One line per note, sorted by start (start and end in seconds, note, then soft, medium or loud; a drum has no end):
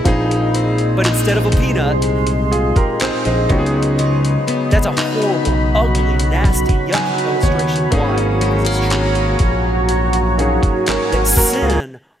0.00 0.15 B3 medium
0.00 2.58 G#4 medium
0.00 5.43 D#5 medium
0.04 1.55 A#1 loud
0.04 3.59 A#2 medium
0.04 3.45 F3 medium
0.04 3.45 A#3 medium
0.04 3.46 C4 medium
0.04 1.03 D#4 medium
0.04 3.46 D#4 medium
0.04 3.47 G#4 medium
0.04 1.99 G#4 medium
0.04 3.47 C6 medium
0.04 kick loud
0.04 closed hi-hat medium
0.31 closed hi-hat medium
0.54 3.00 C4 medium
0.54 closed hi-hat medium
0.78 closed hi-hat medium
1.04 3.01 D#4 medium
1.04 clap loud
1.04 closed hi-hat medium
1.29 closed hi-hat soft
1.52 2.72 C2 medium
1.52 kick medium
1.52 closed hi-hat medium
2.02 3.00 G#3 medium
2.02 closed hi-hat medium
2.27 closed hi-hat medium
2.51 2.75 F4 medium
2.51 2.75 G#4 medium
2.51 closed hi-hat medium
2.76 3.00 G4 medium
2.76 3.00 A#4 medium
2.76 kick loud
2.76 closed hi-hat medium
3.00 3.10 A#1 medium
3.00 5.95 G#3 medium
3.00 3.60 C4 medium
3.00 3.99 D#4 medium
3.00 3.25 G#4 medium
3.00 3.24 C5 medium
3.00 clap loud
3.00 closed hi-hat medium
3.25 3.47 A#1 medium
3.25 3.72 C5 medium
3.25 3.72 D#5 medium
3.25 closed hi-hat medium
3.48 4.37 C#2 loud
3.48 3.97 C#3 medium
3.48 7.39 F#3 medium
3.48 7.39 B3 medium
3.48 7.39 C#4 medium
3.48 7.40 D#4 medium
3.48 7.89 F#4 medium
3.48 3.57 G4 medium
3.48 7.89 B5 medium
3.48 kick loud
3.48 closed hi-hat soft
3.58 7.44 G#4 medium
3.66 closed hi-hat soft
3.83 closed hi-hat medium
3.98 7.92 C#3 medium
3.98 4.96 D#4 medium
3.98 closed hi-hat medium
4.25 closed hi-hat medium
4.48 6.93 B3 medium
4.48 closed hi-hat medium
4.71 kick loud
4.71 closed hi-hat soft
4.97 6.95 D#4 medium
4.97 clap loud
4.97 closed hi-hat medium
5.22 closed hi-hat soft
5.45 6.65 B1 medium
5.45 11.80 C#5 medium
5.45 closed hi-hat medium
5.95 6.94 F#3 medium
5.95 closed hi-hat medium
6.19 closed hi-hat medium
6.44 kick loud
6.44 closed hi-hat medium
6.69 kick loud
6.69 closed hi-hat soft
6.93 8.44 F#3 medium
6.93 7.42 B3 medium
6.93 7.92 D#4 medium
6.93 7.40 G#5 medium
6.93 clap loud
6.93 closed hi-hat medium
7.18 closed hi-hat medium
7.43 7.87 D#2 medium
7.43 8.02 B3 medium
7.43 7.89 C#5 medium
7.43 kick medium
7.43 closed hi-hat soft
7.59 closed hi-hat soft
7.76 closed hi-hat medium
7.91 9.36 G#1 loud
7.91 11.80 G#2 medium
7.91 10.33 F#3 medium
7.91 10.34 A#3 medium
7.91 10.34 C#4 medium
7.91 8.90 C#4 medium
7.91 10.35 D#4 medium
7.91 11.80 F#4 medium
7.91 10.35 G#4 medium
7.91 9.87 A#5 medium
7.91 kick loud
7.91 closed hi-hat medium
8.18 closed hi-hat medium
8.41 8.66 G#3 medium
8.41 closed hi-hat medium
8.65 10.87 A#3 medium
8.65 closed hi-hat medium
8.90 10.88 C#4 medium
8.90 clap loud
8.90 closed hi-hat medium
9.15 closed hi-hat medium
9.39 10.59 A#1 loud
9.39 kick loud
9.39 closed hi-hat medium
9.89 10.87 F#3 medium
9.89 11.80 G#5 medium
9.89 closed hi-hat medium
10.13 closed hi-hat medium
10.38 11.80 F#3 medium
10.38 11.80 A#3 medium
10.38 11.80 C#4 medium
10.38 11.80 D#4 medium
10.38 10.88 G#4 medium
10.38 closed hi-hat medium
10.63 kick loud
10.63 closed hi-hat medium
10.86 10.98 G#1 soft
10.86 11.80 F#3 medium
10.86 11.35 A#3 medium
10.86 11.80 C#4 medium
10.86 11.35 A#4 medium
10.86 11.34 C#5 medium
10.86 clap loud
10.86 closed hi-hat medium
11.12 11.34 G#1 medium
11.12 closed hi-hat medium
11.36 11.80 A#3 medium
11.36 11.61 F#4 medium
11.36 11.60 A#4 medium
11.36 kick medium
11.36 closed hi-hat soft
11.53 closed hi-hat soft
11.61 11.80 C#2 medium
11.61 11.80 F4 medium
11.61 11.80 G#4 medium
11.70 closed hi-hat medium